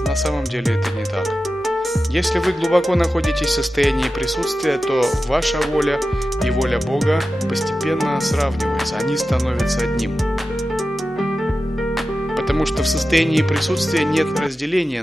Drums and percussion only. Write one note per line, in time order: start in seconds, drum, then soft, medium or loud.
0.06 closed hi-hat medium
0.26 closed hi-hat medium
0.46 closed hi-hat medium
0.66 closed hi-hat medium
0.85 clap loud
0.85 closed hi-hat medium
1.05 closed hi-hat medium
1.25 closed hi-hat medium
1.45 closed hi-hat medium
1.65 closed hi-hat medium
1.85 open hi-hat medium
2.05 closed hi-hat medium
2.24 closed hi-hat medium
2.44 clap loud
2.44 closed hi-hat medium
2.64 closed hi-hat medium
2.84 closed hi-hat medium
3.04 closed hi-hat medium
3.24 closed hi-hat medium
3.44 closed hi-hat medium
3.64 closed hi-hat medium
3.83 closed hi-hat medium
4.03 clap loud
4.03 closed hi-hat medium
4.23 closed hi-hat medium
4.43 closed hi-hat medium
4.63 closed hi-hat medium
4.83 closed hi-hat medium
5.03 open hi-hat medium
5.22 closed hi-hat medium
5.42 closed hi-hat medium
5.62 clap loud
5.62 closed hi-hat medium
5.82 closed hi-hat medium
6.02 closed hi-hat medium
6.22 closed hi-hat soft
6.32 closed hi-hat medium
6.42 closed hi-hat medium
6.62 closed hi-hat medium
6.81 closed hi-hat medium
7.01 closed hi-hat medium
7.21 clap loud
7.21 closed hi-hat medium
7.41 closed hi-hat medium
7.61 closed hi-hat medium
7.81 closed hi-hat medium
8.01 closed hi-hat medium
8.21 open hi-hat medium
8.40 closed hi-hat medium
8.60 closed hi-hat medium
8.80 clap loud
8.80 closed hi-hat medium
9.00 closed hi-hat medium
9.20 closed hi-hat medium
9.40 closed hi-hat medium
9.60 closed hi-hat medium
9.79 closed hi-hat medium
9.99 closed hi-hat medium
10.19 closed hi-hat medium
10.39 clap loud
10.39 closed hi-hat medium
10.59 closed hi-hat medium
10.79 closed hi-hat medium
10.99 closed hi-hat medium
11.98 clap loud
12.77 closed hi-hat medium
12.97 closed hi-hat medium
13.17 closed hi-hat medium
13.37 closed hi-hat medium
13.57 clap loud
13.57 closed hi-hat medium
13.77 closed hi-hat medium
13.97 closed hi-hat medium
14.17 closed hi-hat medium
14.36 closed hi-hat medium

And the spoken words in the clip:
На самом деле это не так. Если вы глубоко находитесь в состоянии присутствия, то ваша воля и воля Бога постепенно сравниваются, они становятся одним. Потому что в состоянии присутствия нет разделения